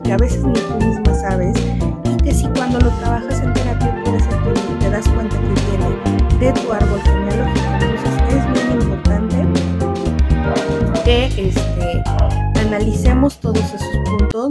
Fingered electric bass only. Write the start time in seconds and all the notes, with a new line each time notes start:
0.05 A#2
0.30 A#1
0.69 muted fingered electric bass stroke
0.80 A#1
1.05 A#1
1.19 muted fingered electric bass stroke
1.29 A#1
2.05 A#2
2.31 A#1
2.70 muted fingered electric bass stroke
2.81 G1
3.06 G1
3.30 G1
4.06 G2
4.31 G1
4.68 muted fingered electric bass stroke
4.81 G1
5.05 G1
5.31 G1
6.06 G2
6.30 G1
6.70 muted fingered electric bass stroke
6.81 A#1
7.05 C2
7.19 muted fingered electric bass stroke
7.30 C2
8.05 C3
8.30 C2
8.69 muted fingered electric bass stroke
8.81 C2
9.05 F2
9.20 muted fingered electric bass stroke
9.31 F2
10.06 D#2
10.30 D#2
10.70 muted fingered electric bass stroke
10.81 A#1
11.05 G#1
11.44 G#1
11.94 G#1
12.06 G1
12.80 G#1
12.95 F2
13.05 C#2
13.44 F2
13.94 C#2
14.05 F#2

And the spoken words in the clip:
que a veces ni tú misma sabes y que si cuando lo trabajas en terapia puede ser que te das cuenta que viene de tu árbol genealógico. Entonces es bien importante que este analicemos todos esos puntos,